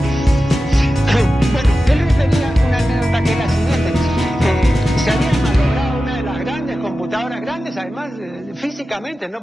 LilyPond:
<<
  \new Staff \with { instrumentName = "Clean electric guitar" } { \time 4/4 \key cis \dorian \tempo 4 = 130 cis8 cis'8 b8 cis'8 b8 cis'8 gis'8 b8 | fis,8 e'8 ais8 e'8 ais8 e'8 fis'8 e8 | e8 dis'8 b8 dis'8 b8 dis'8 fis'16 gis'16 b8 | <cis e b cis' gis'>1~ |
<cis e b cis' gis'>1 | }
  \new Staff \with { instrumentName = "Clean electric guitar" } { \time 4/4 \key cis \dorian <cis e b cis' gis'>8. <b cis' gis'>8. <e b cis' gis'>8. <b cis' gis'>8. <e b cis' gis'>8 <e b cis' gis'>8 | <fis, cis e ais e'>8. <e ais e'>8. <cis e ais e'>8. <e ais e'>8. <cis e ais e'>8 <e gis b dis'>8 | <e gis b dis'>8. <gis b dis'>8. <e gis b dis'>8. <gis b dis'>8. <e gis b dis'>8 <e gis b dis'>8 | <cis gis b e'>1~ |
<cis gis b e'>1 | }
  \new Staff \with { instrumentName = "Fingered electric bass" } { \clef bass \time 4/4 \key cis \dorian cis,8 cis,8. r16 cis,8 gis,,8 b,,4 e,,8 | fis,,8 fis,,8. r16 fis,,8 ais,,8 fis,,4 e,,8~ | e,,8 e,,8. r16 e,,8 gis,,8 b,,4 b,,8 | cis,1~ |
cis,1 | }
  \new DrumStaff \with { instrumentName = "Drums" } \drummode { \time 4/4 hh8 <hh bd>8 <hh sn>8 <hh bd>8 hh8 hh8 <hh sn>8 <hho bd>8 | <hh bd>8 <hh bd>8 <hh sn>8 <hh bd>8 hh8 hh8 <hh sn>8 hho8 | sn8 sn8 sn8 sn8 <bd sn>16 sn16 sn16 sn16 sn16 sn16 sn16 sn16 | <cymc bd>4 r4 r4 r4 |
r4 r4 r4 r4 | }
>>